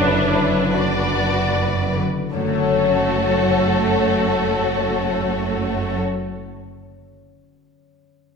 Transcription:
Already playing: F#1 F#2 D3 F#3 D4 F#4 B4 C#5
0.00 B3 E4
0.36 B4
0.74 F#4 B4 D5
1.13 B4
1.53 B3
1.94 D3
2.33 F#1 F#2 A3 F#4 A4 C#5
2.41 F#3
2.47 C#4
2.55 A4
2.62 C#5

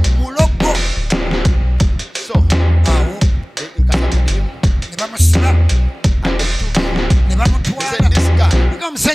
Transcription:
0.04 B1, closed hi-hat
0.39 E1, kick, closed hi-hat
0.60 snare
0.75 open hi-hat
0.95 D1
1.10 snare, closed hi-hat
1.31 snare
1.45 B1, kick, closed hi-hat
1.80 E1, kick, closed hi-hat
1.99 closed hi-hat
2.15 closed hi-hat
2.35 E2, kick
2.50 snare, closed hi-hat
2.86 B1, snare, closed hi-hat
3.21 kick, closed hi-hat
3.57 closed hi-hat
3.77 B1
3.92 snare, closed hi-hat
4.12 B1, closed hi-hat
4.28 G1, closed hi-hat
4.63 E1, kick, closed hi-hat
4.82 closed hi-hat
4.99 closed hi-hat
5.18 E2
5.33 snare, closed hi-hat
5.69 B1, closed hi-hat
6.04 E1, kick, closed hi-hat
6.25 snare
6.39 open hi-hat
6.59 D1
6.75 snare, closed hi-hat
6.96 snare
7.10 B1, kick, closed hi-hat
7.45 E1, kick, closed hi-hat
7.65 closed hi-hat
7.80 closed hi-hat
8.00 E2, kick
8.15 snare, closed hi-hat
8.51 B1, snare, closed hi-hat

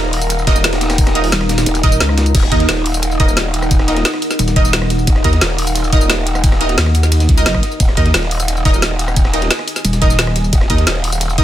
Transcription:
Already playing: D#1 D#4 A#4 D#5 F5 A#5
0.04 snare
0.13 closed hi-hat, open hi-hat, tambourine
0.22 closed hi-hat, tambourine
0.30 closed hi-hat, ride, tambourine
0.39 tambourine
0.47 D#4 A#4 D#5, kick, snare, closed hi-hat, ride
0.56 snare, tambourine
0.64 snare, closed hi-hat, ride, tambourine
0.73 snare, ride
0.81 snare, closed hi-hat, ride, tambourine
0.90 cross-stick, snare, ride, tambourine
0.98 kick, closed hi-hat, open hi-hat, tambourine
1.07 cross-stick, snare, ride
1.15 D#4 A#4 D#5, snare, closed hi-hat
1.24 closed hi-hat, open hi-hat
1.32 D#1, snare, closed hi-hat, ride, tambourine
1.41 cross-stick, snare
1.49 snare, open hi-hat, ride, tambourine
1.58 snare, closed hi-hat, ride, tambourine
1.66 D#1, closed hi-hat, ride, tambourine
1.75 snare, closed hi-hat, tambourine
1.83 D#1 D#4 A#4 D#5, kick, snare, closed hi-hat, ride
1.92 tambourine
2.00 C#2, snare, closed hi-hat, ride, tambourine
2.09 cross-stick, snare
2.18 snare, closed hi-hat, ride, tambourine
2.26 closed hi-hat, tambourine
2.35 D#1 D#5 F#5, kick, closed hi-hat, crash, ride, tambourine
2.43 cross-stick, snare
2.52 D#2 D#4 A#4 D#5, kick, closed hi-hat, ride
2.60 snare, closed hi-hat
2.69 D#1, snare, closed hi-hat, ride, tambourine
2.77 snare
2.86 closed hi-hat, open hi-hat, tambourine
2.94 closed hi-hat, tambourine
3.03 closed hi-hat, ride, tambourine
3.11 tambourine
3.20 D#4 A#4 D#5, kick, closed hi-hat, ride
3.28 tambourine
3.37 snare, closed hi-hat, ride, tambourine
3.54 closed hi-hat, ride, tambourine
3.62 cross-stick, tambourine
3.71 kick, closed hi-hat, ride, tambourine
3.79 cross-stick, snare
3.88 D#4 A#4 D#5, snare, closed hi-hat, ride
3.97 snare, closed hi-hat
4.05 snare, closed hi-hat, ride, tambourine
4.14 cross-stick, snare
4.22 open hi-hat, ride, tambourine
4.31 snare, closed hi-hat, tambourine
4.39 D#1, closed hi-hat, ride, tambourine
4.48 snare, closed hi-hat, tambourine
4.56 D#4 A#4 D#5, kick, closed hi-hat, ride
4.65 snare, tambourine
4.73 snare, closed hi-hat, ride, tambourine
4.82 cross-stick, snare
4.90 snare, closed hi-hat, ride, tambourine
4.99 tambourine
5.07 D#1, kick, closed hi-hat, ride, tambourine
5.16 cross-stick, snare
5.24 D#2 D#4 A#4 D#5, kick, closed hi-hat, ride
5.33 snare, closed hi-hat
5.41 D#1, snare, closed hi-hat, ride, tambourine
5.50 snare
5.58 closed hi-hat, open hi-hat, tambourine
5.67 closed hi-hat, tambourine
5.75 closed hi-hat, ride, tambourine
5.84 tambourine
5.93 D#4 A#4 D#5, kick, closed hi-hat, ride
6.01 tambourine
6.10 snare, closed hi-hat, ride, tambourine
6.27 closed hi-hat, ride, tambourine
6.35 cross-stick, tambourine
6.44 kick, closed hi-hat, ride, tambourine
6.52 cross-stick, snare
6.61 D#4 A#4 D#5, snare, closed hi-hat, ride
6.69 snare, closed hi-hat
6.78 D#2, snare, closed hi-hat, ride, tambourine
6.86 cross-stick, snare
6.95 open hi-hat, ride, tambourine
7.03 snare, closed hi-hat, tambourine
7.12 closed hi-hat, ride, tambourine
7.20 snare, closed hi-hat, tambourine
7.29 C#2, kick, snare, closed hi-hat, ride
7.37 D#4 A#4 D#5, tambourine
7.46 F#1 D#4 A#4 D#5, snare, closed hi-hat, ride, tambourine
7.54 kick, cross-stick, snare
7.63 snare, closed hi-hat, ride, tambourine
7.71 tambourine
7.80 D#1 G#5, kick, closed hi-hat, ride, tambourine
7.89 cross-stick, snare
7.97 D#2 D#4 A#4 D#5, kick, closed hi-hat, ride
8.06 snare, closed hi-hat
8.14 D#1, snare, closed hi-hat, ride, tambourine
8.23 snare
8.31 closed hi-hat, open hi-hat, tambourine
8.40 closed hi-hat, tambourine
8.48 closed hi-hat, ride, tambourine
8.57 tambourine
8.65 D#4 A#4 D#5, kick, closed hi-hat, ride
8.74 tambourine
8.82 snare, closed hi-hat, ride, tambourine
8.99 closed hi-hat, ride, tambourine
9.08 cross-stick, tambourine
9.16 kick, closed hi-hat, ride, tambourine
9.25 cross-stick, snare
9.33 D#4 A#4 D#5, snare, closed hi-hat, ride
9.42 snare, closed hi-hat
9.51 snare, closed hi-hat, ride, tambourine
9.59 cross-stick, snare
9.68 open hi-hat, ride, tambourine
9.76 snare, closed hi-hat, tambourine
9.85 D#1, closed hi-hat, ride, tambourine
9.93 snare, closed hi-hat, tambourine
10.02 D#4 A#4 D#5, kick, closed hi-hat, ride
10.10 snare, tambourine
10.19 snare, closed hi-hat, ride, tambourine
10.27 cross-stick, snare
10.36 snare, closed hi-hat, ride, tambourine
10.44 tambourine
10.53 D#1, kick, closed hi-hat, ride, tambourine
10.61 cross-stick, snare
10.70 D#2 D#4 A#4 D#5, kick, closed hi-hat, ride
10.78 snare, closed hi-hat
10.87 D#1, snare, closed hi-hat, ride, tambourine
10.95 snare
11.04 closed hi-hat, open hi-hat, tambourine
11.12 closed hi-hat, tambourine
11.21 closed hi-hat, ride, tambourine
11.29 tambourine
11.38 D#4 A#4 D#5, kick, closed hi-hat, ride

